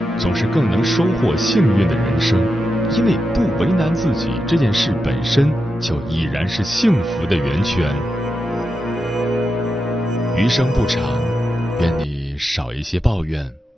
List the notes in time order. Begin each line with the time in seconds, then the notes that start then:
Already playing: A#1 A#2 A3 E4 G#4 B4 D#5 E5
0.17 C#5
5.47 A#1 A#2 C#4 B4
5.96 G#4
6.97 D#5
8.91 E5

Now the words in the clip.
总是更能收获幸运的人生，因为不为难自己这件事本身就已然是幸福的源泉。余生不长，愿你少一些抱怨，